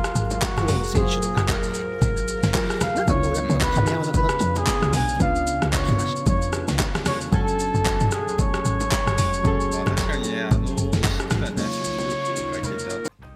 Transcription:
Already playing: F#3 F4 G#4 A#4 F5
0.04 cross-stick, shaker
0.15 G#1, shaker
0.31 F4, low bongo, shaker
0.42 F#4, kick, clap, high bongo, low bongo, shaker
0.57 F#1, cross-stick, shaker
0.68 F1, open hi-hat, low conga, shaker
0.84 shaker
0.94 F#1 F#3 F4 G#4, kick, low conga, shaker
0.98 C5
1.11 shaker
1.22 shaker
1.37 F#1, cross-stick, shaker
1.48 A#4, kick, clap, high bongo, shaker
1.63 shaker
1.74 shaker
2.01 G#1, kick, low conga, shaker
2.17 shaker
2.28 shaker
2.43 F#1, snare, low bongo, shaker
2.54 F#3 F4 G#4 A#4, kick, clap, high bongo, low bongo, shaker
2.70 cross-stick, shaker
2.81 F5, cross-stick, snare, low conga, shaker
2.96 shaker
3.06 C#2 C#3 B3 D4 E4 C#5, kick, low conga, shaker
3.16 F4
3.23 shaker
3.35 shaker
3.50 C#2, shaker
3.60 B4, kick, clap, high bongo, shaker
3.75 mid tom, shaker
3.87 cross-stick, shaker
4.04 shaker
4.14 B4, kick, low conga, shaker
4.29 cross-stick, shaker
4.40 F2, shaker
4.56 G#4, low bongo, shaker
4.67 kick, clap, high bongo, low bongo, shaker
4.82 C#2, cross-stick, shaker
4.93 B1 G#5, open hi-hat, low conga, shaker
5.09 shaker
5.19 C#2 C#3 B3 D4 F4 F5, kick, low conga, shaker
5.36 shaker
5.47 shaker
5.62 C#2, cross-stick, shaker
5.69 F5, shaker
5.73 C#5, kick, clap, high bongo
5.88 mid tom, shaker
5.99 shaker
6.16 shaker
6.26 F2 C#5, kick, low conga, shaker
6.42 shaker
6.53 cross-stick, shaker
6.68 C#2, snare, low bongo, shaker
6.79 kick, clap, high bongo, low bongo, shaker
6.95 cross-stick, snare, shaker
7.06 C#5, cross-stick, snare, open hi-hat, low conga, shaker
7.21 shaker
7.31 F#1 F#3 A3 C#4 A4 G#5, kick, low conga, shaker
7.48 shaker
7.60 shaker
7.75 F#1, shaker
7.85 kick, clap, high bongo, shaker
8.00 mid tom, shaker
8.11 G#4, cross-stick, shaker
8.28 shaker
8.38 C#5, kick, low conga, shaker
8.54 cross-stick, shaker
8.65 G#1, shaker
8.80 low bongo, shaker
8.92 kick, clap, high bongo, low bongo, shaker
9.07 F#1, cross-stick, shaker
9.18 F1, open hi-hat, low conga, shaker
9.33 shaker
9.43 F#1 F#3 C#4 G#4 A4, kick, low conga, shaker
9.61 shaker
9.72 shaker
9.86 F#1, cross-stick, low bongo, shaker
9.97 kick, clap, high bongo, shaker
10.13 shaker
10.24 low bongo, shaker
10.51 G#1, kick, low conga, shaker
10.67 shaker
10.78 F#1, shaker
10.93 F1, snare, low bongo, shaker
11.04 F#1, kick, clap, high bongo, low bongo, shaker
11.20 cross-stick, shaker
11.30 G#1, cross-stick, snare, low conga, shaker
11.46 shaker
11.56 C#3 A#3 D#4 F4 C#5, downlifter, low conga, shaker
11.73 shaker
11.84 shaker
11.98 low bongo, shaker
12.10 high bongo, shaker
12.25 shaker
12.36 low bongo, shaker
12.53 shaker
12.63 A#4, low conga, shaker
12.79 shaker
12.90 shaker

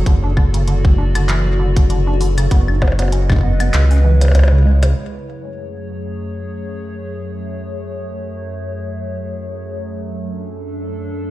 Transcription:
Already playing: A4
0.06 F#1 D3 F#4 D5, kick, closed hi-hat
0.23 D4
0.37 D3, kick, claves
0.54 C#3, closed hi-hat
0.68 D3, closed hi-hat
0.85 G#3, kick
0.98 D4
1.15 D3, closed hi-hat, claves
1.29 E3, clap, closed hi-hat
1.46 F#3
1.59 D3
1.76 D3, kick, closed hi-hat
1.90 D3, closed hi-hat
2.07 D4
2.21 D3, open hi-hat
2.38 C#3, closed hi-hat, claves
2.51 F#1 F#3 B3 B4 D#5 F#5, kick, closed hi-hat
2.68 D#4, claves
2.82 B3, kick, percussion blips
2.88 percussion blips
2.92 percussion blips
2.99 B3, closed hi-hat, percussion blips
3.02 percussion blips
3.08 percussion blips
3.12 C#4, closed hi-hat
3.30 D#4, kick, claves
3.32 kick
3.36 kick
3.39 kick
3.41 B3, kick
3.60 B3, closed hi-hat, claves
3.74 C#2 C#3 G#3 E4 C#5, clap, closed hi-hat
3.91 C#4, open hi-hat
4.04 E3
4.21 C#3, closed hi-hat, percussion blips
4.25 percussion blips
4.28 percussion blips
4.32 C#2, closed hi-hat, percussion blips
4.35 percussion blips
4.39 percussion blips
4.43 percussion blips
4.48 percussion blips
4.52 C#3
4.65 G#3
4.83 C#3, closed hi-hat, percussion blips
4.96 F#2 F#3 A3 G#4 C#5
9.86 D4 A4

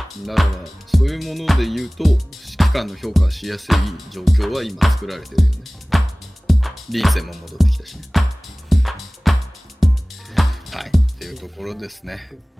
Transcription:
0.10 open hi-hat, tambourine
0.25 closed hi-hat
0.38 kick, clap, closed hi-hat, tambourine
0.53 closed hi-hat
0.66 open hi-hat, tambourine
0.81 closed hi-hat
0.94 kick, closed hi-hat, tambourine, shaker
1.08 closed hi-hat, shaker
1.21 open hi-hat, tambourine, shaker
1.36 closed hi-hat, shaker
1.49 kick, clap, closed hi-hat, tambourine, shaker
1.64 closed hi-hat, shaker
1.77 open hi-hat, tambourine, shaker
1.92 closed hi-hat, shaker
2.05 kick, closed hi-hat, tambourine, shaker
2.20 closed hi-hat, shaker
2.33 open hi-hat, tambourine, shaker
2.47 closed hi-hat, shaker
2.60 kick, clap, closed hi-hat, tambourine, shaker
2.75 closed hi-hat, shaker
2.88 open hi-hat, shaker
3.03 closed hi-hat, shaker
3.16 kick, closed hi-hat, tambourine, shaker
3.30 closed hi-hat, shaker
3.44 open hi-hat, tambourine, shaker
3.59 closed hi-hat, shaker
3.71 kick, clap, closed hi-hat, tambourine, shaker
3.87 closed hi-hat, shaker
4.00 open hi-hat, tambourine, shaker
4.14 closed hi-hat, shaker
4.27 kick, closed hi-hat, tambourine, shaker
4.42 clap, closed hi-hat, shaker
4.55 open hi-hat, tambourine, shaker
4.70 closed hi-hat, shaker
4.82 kick, clap, closed hi-hat, tambourine, shaker
4.97 closed hi-hat, shaker
5.10 open hi-hat, shaker
5.25 closed hi-hat, shaker
5.38 kick, closed hi-hat, tambourine, shaker
5.53 closed hi-hat, shaker
5.66 open hi-hat, tambourine, shaker
5.81 closed hi-hat, shaker
5.94 kick, clap, closed hi-hat, tambourine, shaker
6.09 closed hi-hat, shaker
6.22 open hi-hat, tambourine, shaker
6.36 closed hi-hat, shaker
6.49 kick, closed hi-hat, tambourine, shaker
6.64 clap, closed hi-hat, shaker
6.77 open hi-hat, tambourine, shaker
6.92 closed hi-hat, shaker
7.05 kick, clap, closed hi-hat, tambourine, shaker
7.20 closed hi-hat, shaker
7.33 open hi-hat, tambourine, shaker
7.48 closed hi-hat, shaker
7.60 kick, closed hi-hat, shaker
7.75 closed hi-hat, shaker
7.88 open hi-hat, tambourine, shaker
8.03 closed hi-hat, shaker
8.16 kick, clap, closed hi-hat, tambourine, shaker
8.31 closed hi-hat, shaker
8.44 open hi-hat, tambourine, shaker
8.58 closed hi-hat, shaker
8.71 kick, closed hi-hat, tambourine, shaker
8.86 clap, closed hi-hat, shaker
8.99 open hi-hat, tambourine, shaker
9.14 closed hi-hat, shaker
9.27 kick, clap, closed hi-hat, tambourine, shaker
9.42 closed hi-hat, shaker
9.55 open hi-hat, tambourine, shaker
9.70 closed hi-hat, shaker
9.83 kick, closed hi-hat, shaker
9.97 closed hi-hat, shaker
10.10 open hi-hat, tambourine, shaker
10.25 closed hi-hat, shaker
10.38 kick, clap, closed hi-hat, tambourine, shaker
10.53 closed hi-hat, shaker
10.66 open hi-hat, tambourine, shaker
10.81 closed hi-hat, shaker
10.93 kick, closed hi-hat, tambourine, shaker
11.09 closed hi-hat, shaker
11.22 open hi-hat, tambourine, shaker
11.36 closed hi-hat, shaker

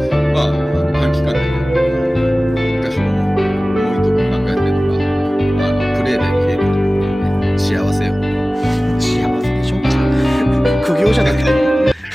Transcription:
Already playing: C4 D#4 G4 D5
0.10 D2 D3 C4 E4 F4 A4 D5
0.15 A4
0.53 C4
0.73 E2
0.93 D2 F4 D5
1.34 C2 A4 B4
1.75 F4 C5
2.15 A1 C4
2.57 A4
2.95 G1 G3 B3 D4 F#5
3.00 A4
3.36 G3 F#4 G4
3.76 B3 A4
3.98 G1
4.18 B1 D4
4.57 F#1 G4
5.00 D4
5.40 G1 B3
5.59 D5
5.80 F#4
6.18 F#1 D4 B4
6.58 G1 G3 G4
7.02 B3
7.22 F#1
7.42 F#1 D4
7.82 G1
8.23 D4
8.63 A1 B3
9.04 F#4
9.44 B1 D4
9.83 C2 C4 D4 D#4 G4 D5 G5 D6
9.87 G4
10.25 D#4
10.46 B1
10.65 B4 D5
11.06 C2 G4
11.47 D#4 C5
11.86 C2 C5 D5

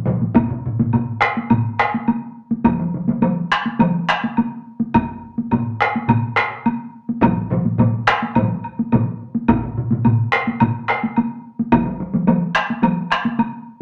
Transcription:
0.06 taiko low-mid, taiko mid
0.21 taiko high
0.35 taiko, taiko low-mid, taiko high, high woodblock
0.50 taiko low-mid
0.66 taiko low-mid
0.79 taiko low-mid, taiko high
0.93 taiko low-mid, taiko high, high woodblock
1.22 taiko rim
1.37 taiko high
1.50 taiko low-mid, taiko high, high woodblock
1.79 taiko rim, high woodblock
1.94 taiko high
2.08 taiko high, high woodblock
2.51 taiko high
2.64 taiko, taiko mid, taiko high, high woodblock
2.80 taiko mid
2.94 taiko mid
3.08 taiko mid, taiko high
3.22 taiko mid, taiko high, high woodblock
3.52 taiko rim
3.66 taiko high
3.79 taiko mid, taiko high, high woodblock
4.09 taiko rim, high woodblock
4.24 taiko high
4.37 taiko high, high woodblock
4.80 taiko high
4.94 taiko, taiko high, high woodblock
5.38 taiko high
5.51 taiko low-mid, taiko high, high woodblock
5.81 taiko rim
5.95 taiko high
6.08 taiko low-mid, taiko high, high woodblock
6.37 taiko rim, high woodblock
6.66 taiko high, high woodblock
7.09 taiko high
7.22 taiko, taiko low-mid, taiko mid, taiko high, high woodblock
7.50 taiko low-mid, taiko mid
7.65 taiko high
7.78 taiko low-mid, taiko mid, taiko high, high woodblock
8.08 taiko rim
8.22 taiko high
8.35 taiko low-mid, taiko mid, taiko high, high woodblock
8.64 high woodblock
8.79 taiko high
8.92 taiko low-mid, taiko mid, taiko high, high woodblock
9.35 taiko high
9.48 taiko, taiko low-mid, taiko high, high woodblock
9.63 taiko low-mid
9.77 taiko low-mid
9.91 taiko low-mid, taiko high
10.05 taiko low-mid, taiko high, high woodblock
10.33 taiko rim
10.47 taiko high
10.60 taiko low-mid, taiko high, high woodblock
10.89 taiko rim, high woodblock
11.03 taiko high
11.16 taiko high, high woodblock
11.59 taiko high
11.72 taiko, taiko mid, taiko high, high woodblock
11.85 taiko mid
12.00 taiko mid
12.14 taiko mid, taiko high
12.27 taiko mid, taiko high, high woodblock
12.55 taiko rim
12.70 taiko high
12.83 taiko mid, taiko high, high woodblock
13.11 taiko rim, high woodblock
13.25 taiko high
13.39 taiko high, high woodblock

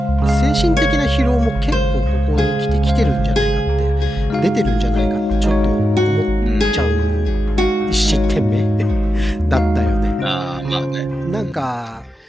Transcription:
Already playing: C#3 G#3 C5 F5
0.08 C#2
0.21 C#3 G#3
0.26 G#4 F5
0.57 G#1
0.77 C#5
1.06 C#2
1.55 G#1
1.72 C5
2.04 C#2
2.35 C#3 G#3 G#4 C5 F5
2.69 C#2
2.82 C#3 G#3
2.87 C5 F5
3.18 G#1
3.36 G#4
3.66 C#2
4.16 G#1
4.30 G#3 D#4 F#4 F5
4.65 G#1
4.95 G#3 D#4 F#4 C#5
5.30 G#1
5.44 G#3 D#4
5.49 F#4 C#5
5.79 G#2
5.97 F#4
6.28 G#1
6.61 G#4
6.77 D#2
7.26 G#1
7.58 G#3 D#4 F#4 F5
7.92 G#1
8.06 G#3 D#4
8.10 F#4 C#5
8.41 G#2
8.90 G#1
9.39 D#2
9.53 G#3 D#4 F#4 F5
9.88 G#1
10.18 C#3 C#4 F4 C5
10.65 C#3 C#4
10.70 F4 C5

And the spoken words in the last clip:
精神的な疲労も結構ここに来て来てるんじゃないかって出てるんじゃないかってちょっと思っうん、ちゃう 1失点目 だったよね。ああ、まあね。なんか、